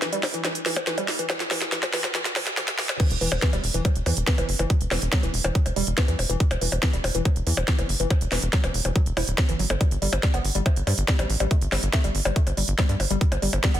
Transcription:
0.02 E3, snare, closed hi-hat
0.13 G3, closed hi-hat
0.23 snare, open hi-hat, percussion blips
0.34 E3, closed hi-hat
0.44 E3, snare, closed hi-hat, percussion blips
0.55 closed hi-hat
0.66 E3, snare, open hi-hat
0.76 closed hi-hat, percussion blips
0.87 E3, snare, closed hi-hat
0.98 G3, closed hi-hat, percussion blips
1.08 snare, open hi-hat
1.19 E3, closed hi-hat
1.30 E3, snare, closed hi-hat, percussion blips
1.40 snare, closed hi-hat
1.51 E3, snare, open hi-hat, percussion blips
1.62 snare, closed hi-hat
1.72 E3, snare, closed hi-hat
1.83 snare, closed hi-hat, percussion blips
1.93 E3, snare, open hi-hat
2.04 snare, closed hi-hat, percussion blips
2.15 E3, snare, closed hi-hat
2.25 snare, closed hi-hat
2.36 E3, snare, open hi-hat, percussion blips
2.47 snare, closed hi-hat
2.57 E3, snare, closed hi-hat, percussion blips
2.68 snare, closed hi-hat
2.79 E3, snare, open hi-hat
2.89 snare, closed hi-hat, percussion blips
3.00 E3, kick, closed hi-hat, crash, percussion blips
3.10 E1, closed hi-hat
3.21 E1 E3, open hi-hat
3.32 E1, closed hi-hat, percussion blips
3.42 E3, kick, snare, closed hi-hat
3.53 E1 G3, closed hi-hat, percussion blips
3.64 E1, open hi-hat
3.74 E1 E3, closed hi-hat
3.85 F#3, kick, closed hi-hat, percussion blips
3.96 E1, closed hi-hat
4.06 E2 E3, open hi-hat, percussion blips
4.17 E1, closed hi-hat
4.27 E3, kick, snare, closed hi-hat
4.38 F#1 E3, closed hi-hat, percussion blips
4.49 F#1, open hi-hat
4.59 F#1 E3, closed hi-hat, percussion blips
4.70 F#3, kick, closed hi-hat
4.81 E1, closed hi-hat
4.91 E1 E3, snare, open hi-hat, percussion blips
5.02 E1, closed hi-hat
5.13 F#3, kick, snare, closed hi-hat, percussion blips
5.23 E1 E3, closed hi-hat
5.34 E1, open hi-hat
5.44 E1 E3, closed hi-hat, percussion blips
5.55 F#3, kick, closed hi-hat
5.66 E1, closed hi-hat, percussion blips
5.76 E1 G3, open hi-hat
5.87 E1, closed hi-hat
5.98 E3, kick, snare, closed hi-hat, percussion blips
6.08 E2 E3, closed hi-hat
6.19 E1, open hi-hat, percussion blips
6.30 E1 E3, closed hi-hat
6.40 E3, kick, closed hi-hat
6.51 E1, closed hi-hat, percussion blips
6.61 E1 E3, open hi-hat
6.72 E1, closed hi-hat, percussion blips
6.83 E3, kick, snare, closed hi-hat
6.93 E1 G3, closed hi-hat
7.04 E1, open hi-hat, percussion blips
7.15 E1 E3, closed hi-hat
7.25 F#3, kick, closed hi-hat, percussion blips
7.36 E1, closed hi-hat
7.47 E2 E3, open hi-hat
7.57 E1, closed hi-hat, percussion blips
7.68 E3, kick, snare, closed hi-hat
7.79 F#1 E3, closed hi-hat, percussion blips
7.89 F#1, open hi-hat
8.00 F#1 E3, closed hi-hat
8.10 F#3, kick, closed hi-hat, percussion blips
8.21 E1, closed hi-hat
8.32 E1 E3, snare, open hi-hat, percussion blips
8.42 E1, closed hi-hat
8.53 F#3, kick, snare, closed hi-hat
8.64 E1 E3, closed hi-hat, percussion blips
8.74 E1, open hi-hat
8.85 E1 E3, closed hi-hat, percussion blips
8.96 F#3, kick, closed hi-hat
9.06 E1, closed hi-hat
9.17 E1 E4, open hi-hat, percussion blips
9.27 D1, closed hi-hat
9.38 F#3, kick, snare, closed hi-hat, percussion blips
9.49 G1 E3, closed hi-hat
9.59 G1 F#3, open hi-hat
9.70 G1 D3, closed hi-hat, percussion blips
9.81 G3, kick, closed hi-hat, percussion blips
9.91 G1, closed hi-hat
10.02 G1 G3, open hi-hat
10.13 G1, closed hi-hat, percussion blips
10.23 G3, kick, snare, closed hi-hat
10.34 G1 B3, closed hi-hat, percussion blips
10.45 G1, open hi-hat
10.55 G1 G3, closed hi-hat
10.66 A3, kick, closed hi-hat, percussion blips
10.76 G1, closed hi-hat
10.87 G2 G3, open hi-hat, percussion blips
10.98 G1, closed hi-hat
11.08 G3, kick, snare, closed hi-hat
11.19 A1 G3, closed hi-hat, percussion blips
11.30 A1, open hi-hat
11.40 A1 G3, closed hi-hat, percussion blips
11.51 A3, kick, closed hi-hat
11.62 G1, closed hi-hat
11.72 G1 G3, snare, open hi-hat, percussion blips
11.83 G1, closed hi-hat
11.93 A3, kick, snare, closed hi-hat, percussion blips
12.04 G1 G3, closed hi-hat
12.15 G1, open hi-hat
12.25 G1 G3, closed hi-hat, percussion blips
12.36 A3, kick, closed hi-hat
12.47 G1, closed hi-hat, percussion blips
12.57 G1 G3, open hi-hat
12.68 G1, closed hi-hat
12.79 G3, kick, snare, closed hi-hat, percussion blips
12.89 G2 G3, closed hi-hat
13.00 G1, open hi-hat, percussion blips
13.10 G1 G3, closed hi-hat
13.21 kick, closed hi-hat
13.32 G1, closed hi-hat, percussion blips
13.42 G1 G3, open hi-hat
13.53 G1, closed hi-hat, percussion blips
13.64 G3, kick, snare, closed hi-hat
13.74 G1 B3, closed hi-hat

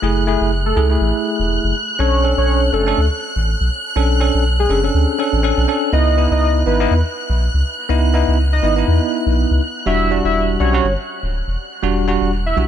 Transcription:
Already playing: F#6
0.02 F#1 A3 E4 G#4
0.27 A3 E4 G#4
0.41 F#1
0.66 A4
0.76 C#2 A3 E4 G#4
0.89 A3 E4 G#4
1.01 A1
1.40 E1
1.64 F#1
1.99 B1 C#4 D4 A4 C#5
2.24 C#4 D4 A4
2.38 B1 C#5
2.73 F#1 C#4 D4 A4
2.87 C#4 D4 A4
2.98 D2
3.36 A1
3.61 B1
3.96 B1 C#4 D4 A4
4.20 C#4 D4 A4
4.35 B1
4.59 G#4
4.69 F#1 C#4 D4 A4
4.83 C#4 D4 A4
4.95 D2
5.19 C#4 D4 A4
5.33 A1
5.43 C#4 D4 A4
5.58 B1
5.68 C#4 D4 A4
5.92 C#2 B3 D#4 E4 D#5
6.17 B3 D#4 E4
6.31 C#2 D#5
6.66 G#1 B3 D#4 E4 B4
6.80 B3 D#4 E4
6.91 E2
7.30 B1
7.54 C#2
7.89 C#2 B3 D#4 E4
8.14 B3 D#4 E4
8.28 C#2
8.53 D#5
8.63 G#1 B3 D#4 E4
8.76 B3 D#4 E4
8.88 E2
9.27 B1
9.51 C#2
9.86 E1 G3 D4 F#4 E5
10.10 G3 D4 F#4
10.25 E1 E5
10.60 B1 G3 D4 F#4 C#5
10.74 G3 D4 F#4
10.85 G1
11.23 D1
11.48 E1
11.83 E1 G3 D4 F#4
12.07 G3 D4 F#4
12.22 E1
12.46 E5
12.56 B1 G3 D4 F#4

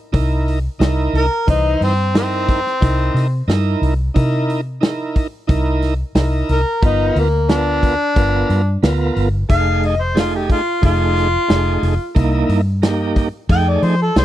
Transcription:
0.13 C2 D#4 E4 A#4, kick, open hi-hat
0.48 open hi-hat
0.79 C2 D#4 E4 A#4, snare, open hi-hat
1.13 C2 A#4, open hi-hat
1.47 C2 E3 D#4 C5, kick, open hi-hat
1.81 G2 C4, open hi-hat
2.14 C4 D#4 E4 A#4, snare, open hi-hat
2.49 kick, open hi-hat
2.67 snare
2.81 C2 D#4 E4 A#4, kick, open hi-hat
3.14 C3, snare, open hi-hat
3.48 G2 D#4 E4 A#4, snare, open hi-hat
3.82 C2, open hi-hat
4.14 C3 D#4 E4 A#4, kick, open hi-hat
4.50 open hi-hat
4.81 D#4 E4 A#4, snare, open hi-hat
5.16 kick, open hi-hat
5.47 C2 D#4 E4 A#4, kick, open hi-hat
5.82 snare, open hi-hat
6.15 C2 D#4 E4 A#4, snare, open hi-hat
6.49 C2 A#4, open hi-hat
6.82 G1 B3 D#4 F4 A#4, kick, open hi-hat
7.16 D2 A#3, open hi-hat
7.49 B3 D4 F4 A#4, snare, open hi-hat
7.83 kick, open hi-hat
8.16 G1 B3 F4 A#4, kick, open hi-hat
8.50 G2, snare, open hi-hat
8.83 D2 B3 F4 A#4, snare, open hi-hat
9.16 G1, open hi-hat
9.49 F1 A3 D#4 G#4 F5, kick, open hi-hat
9.83 D#5, open hi-hat
10.02 C5
10.15 A3 D#4 G#4, snare, open hi-hat
10.19 F4
10.35 G4
10.50 F4, kick, open hi-hat
10.81 F1 A3 D#4 G#4, kick, open hi-hat
10.86 F4
11.17 snare, open hi-hat
11.48 F1 A3 D#4 G#4, snare, open hi-hat
11.83 F1, open hi-hat
12.15 C2 A#3 D#4 E4, kick, open hi-hat
12.49 G2, open hi-hat
12.82 A#3 D#4 G4, snare, open hi-hat
13.16 kick, open hi-hat
13.49 F2 A3 D#4 G#4 G5, kick, open hi-hat
13.69 D5
13.83 F3 C5, open hi-hat
14.02 A4
14.16 C2 A3 D#4 G#4 C5, snare, open hi-hat

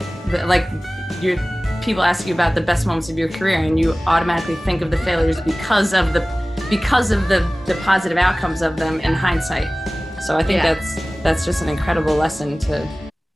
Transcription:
Already playing: G2 E5
0.00 G3 B3 D4 G4, snare, open hi-hat
0.27 G2 G3 B3 D4 G4 F#5, kick, open hi-hat
0.54 G2, kick, open hi-hat
0.81 G5, open hi-hat
1.09 G3 B3 D4 G4, snare, open hi-hat
1.36 A2 A3 C#4 A4 F#5, kick, open hi-hat
1.64 A2 E3 A3 C#4 A4 E5, kick, open hi-hat
1.92 C#4 A4, open hi-hat
1.96 A3
2.19 E3 A3 C#4, snare, open hi-hat
2.24 A4
2.46 A2 C#4 A4, kick, open hi-hat
2.50 A3
2.73 A2, kick, open hi-hat
3.02 open hi-hat
3.28 E3 A3 C#4 A4, snare
3.53 G3 A4, mid tom
3.57 E2 A3 B3 C#4
3.62 C4 D4
3.67 E4 F4, floor tom
3.73 G4 A4
3.78 D3 B4 C5
3.83 D2 A3 D4 F#4 A4 D5, kick, crash
3.98 tambourine
4.10 A3 D4 F#4 D5, tambourine
4.24 tambourine
4.37 D5, snare, open hi-hat, tambourine
4.51 tambourine
4.65 D3 A3 D4 F#4, kick
4.92 D2 D3 A3 D4 F#4 F#5, kick, open hi-hat
5.06 tambourine
5.19 D2 D4 F#4, kick, tambourine
5.25 A3
5.35 E5, tambourine
5.48 D3 A3 D4 F#4 E5, snare, open hi-hat, tambourine
5.63 tambourine
5.75 A3 D4 F#4, tambourine
5.89 tambourine
6.02 A#1 A#2 D3 A#3 D4 F4 A#4 D5, kick, open hi-hat
6.06 F5
6.17 tambourine
6.29 A#1 A#3 D4 F4, tambourine
6.43 tambourine
6.57 snare, open hi-hat, tambourine
6.61 E5
6.71 tambourine
6.84 F2, kick
7.11 A#1 A#2 D3 A#3 D4 F4, kick, open hi-hat
7.17 D5
7.26 tambourine
7.39 A#1 D4 F4, kick, tambourine
7.43 A#3
7.53 tambourine
7.60 C5
7.66 D3 A#3 D4, snare, open hi-hat, tambourine
7.70 F4 F5
7.81 tambourine
7.94 A#3 D4 F4, tambourine
8.08 tambourine
8.19 C2 C3 E3 G3 C4 E4 G4 C5, kick, open hi-hat
8.23 C4 E4 A5
8.36 tambourine
8.48 G3 C4 E4, tambourine
8.64 tambourine
8.77 snare, open hi-hat, tambourine
8.92 tambourine
9.05 C3 G5, kick
9.31 C2 C3 E3 G3 C4 E4, kick, open hi-hat
9.36 F#5
9.47 tambourine
9.59 C2 C4 E4 G5, kick, tambourine
9.64 G3
9.73 tambourine
9.86 E3, snare, open hi-hat, tambourine
9.90 G3 C4 E4
10.02 tambourine
10.15 G3 C4 E4 G5, tambourine
10.30 tambourine
10.42 C#2 C#3 E3 A3 C#4 E4, kick, open hi-hat, tambourine
10.46 E4 A4 C#5 E5
10.70 C#2 C#4 E4 E5, tambourine
10.75 A3
10.96 snare, open hi-hat, tambourine
11.11 tambourine
11.25 E2 C#5, kick, tambourine
11.39 tambourine
11.52 C#2 C#3 E3 A3 C#4 E4 C#5, kick, open hi-hat
11.67 tambourine
11.80 C#2 A3 C#4 E4 C#5, kick
11.94 tambourine
12.07 E3 A3 C#4 E4, snare, open hi-hat, tambourine
12.22 tambourine
12.35 A3 C#4 E4, tambourine
12.49 tambourine
12.62 D2 D3 A3 D4 F#4 A4 D5, kick, crash
12.76 tambourine
12.90 D4 F#4, tambourine
12.94 A3
13.03 tambourine

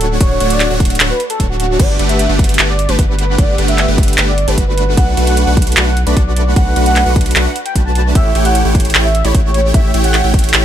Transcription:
Already playing: D1 A3 D4 F#4 A4 C#5 F#5
0.01 closed hi-hat
0.21 D1 A3 D4 F#4 C#5 F#5, kick, closed hi-hat
0.40 D1 A3 D4 F#4 C#5 F#5, closed hi-hat
0.50 D5, closed hi-hat
0.60 clap, closed hi-hat
0.70 D1 A3 D4 F#4 C#5 F#5
0.80 kick, closed hi-hat
0.85 closed hi-hat
0.90 closed hi-hat
0.95 closed hi-hat
1.00 D1 A3 D4 F#4 C#5 F#5, clap, closed hi-hat
1.10 B4
1.20 closed hi-hat
1.30 A4, closed hi-hat
1.40 D1 A3 D4 F#4 C#5 A5, kick, closed hi-hat
1.50 F#4
1.60 closed hi-hat
1.80 G1 A3 D4 G4 B4 D5 F#5, kick, closed hi-hat, crash
1.99 G1 A3 D4 G4 B4 F#5, closed hi-hat
2.09 E5, closed hi-hat
2.19 closed hi-hat
2.29 G1 A3 D4 G4 B4 F#5
2.39 kick, closed hi-hat
2.44 closed hi-hat
2.49 closed hi-hat
2.54 closed hi-hat
2.59 G1 A3 D4 G4 B4 F#5, clap, closed hi-hat
2.69 D5
2.79 closed hi-hat
2.89 G1 A3 D4 G4 B4 A5, closed hi-hat
2.99 G1 A3 D4 G4 B4 F#5, kick, closed hi-hat
3.09 B4
3.19 closed hi-hat
3.38 G1 A3 D4 G4 B4 D5, kick, closed hi-hat
3.58 G1 A3 D4 G4 B4 F#5, closed hi-hat
3.68 E5, closed hi-hat
3.78 clap, closed hi-hat
3.88 G1 A3 D4 G4 B4 F#5
3.98 kick, closed hi-hat
4.03 closed hi-hat
4.08 closed hi-hat
4.13 closed hi-hat
4.18 G1 A3 D4 G4 B4 F#5, clap, closed hi-hat
4.28 D5
4.38 closed hi-hat
4.48 G1 A3 D4 G4 B4 A5, closed hi-hat
4.58 G1 A3 D4 F#4 B4 F#5, kick, closed hi-hat
4.68 B4
4.78 closed hi-hat
4.97 B1 A3 D4 F#4 B4 F#5, kick, closed hi-hat
5.17 B1 A3 D4 F#4 B4 F#5, closed hi-hat
5.27 F#5, closed hi-hat
5.37 closed hi-hat
5.47 B1 A3 D4 F#4 B4 F#5
5.57 kick, closed hi-hat
5.62 closed hi-hat
5.67 closed hi-hat
5.72 closed hi-hat
5.77 B1 A3 D4 F#4 B4 F#5, clap, closed hi-hat
5.87 F#5
5.97 closed hi-hat
6.07 B1 A3 D4 F#4 B4 D5 B5, closed hi-hat
6.17 B1, kick, closed hi-hat
6.27 D5
6.36 closed hi-hat
6.56 B1 F#4 B4 F#5, kick, closed hi-hat
6.76 B1 A3 D4 F#4 B4 F#5, closed hi-hat
6.86 F#5, closed hi-hat
6.96 clap, closed hi-hat
7.06 B1 A3 D4 F#4 B4 F#5
7.16 kick, closed hi-hat
7.21 closed hi-hat
7.26 closed hi-hat
7.31 closed hi-hat
7.36 B1 A3 D4 F#4 B4 F#5, clap, closed hi-hat
7.46 F#5
7.56 closed hi-hat
7.66 G5, closed hi-hat
7.76 B1 A3 D4 F#4 B4 A5, kick, closed hi-hat
7.86 A5
7.95 closed hi-hat
8.15 A1 A3 E4 G4 C#5 E5 G5, kick, closed hi-hat
8.35 A1 A3 E4 G4 C#5 G5, closed hi-hat
8.45 F#5, closed hi-hat
8.55 closed hi-hat
8.65 A1 A3 E4 G4 C#5 G5
8.75 kick, closed hi-hat
8.80 closed hi-hat
8.85 closed hi-hat
8.90 closed hi-hat
8.95 A1 A3 E4 G4 C#5 G5, clap, closed hi-hat
9.05 E5
9.15 closed hi-hat
9.25 A1 A3 E4 G4 C#5 B5, closed hi-hat
9.34 A1 A3 G4 C#5 G5, kick, closed hi-hat
9.45 C#5
9.54 closed hi-hat
9.74 A1 A3 E4 G4 C#5 E5 G5, kick, closed hi-hat
9.94 A1 A3 E4 G4 C#5 G5, closed hi-hat
10.04 F#5, closed hi-hat
10.14 clap, closed hi-hat
10.24 A1 A3 E4 G4 C#5 G5
10.34 kick, closed hi-hat
10.39 closed hi-hat
10.44 closed hi-hat
10.49 closed hi-hat
10.54 A1 A3 E4 G4 C#5 G5, clap, closed hi-hat

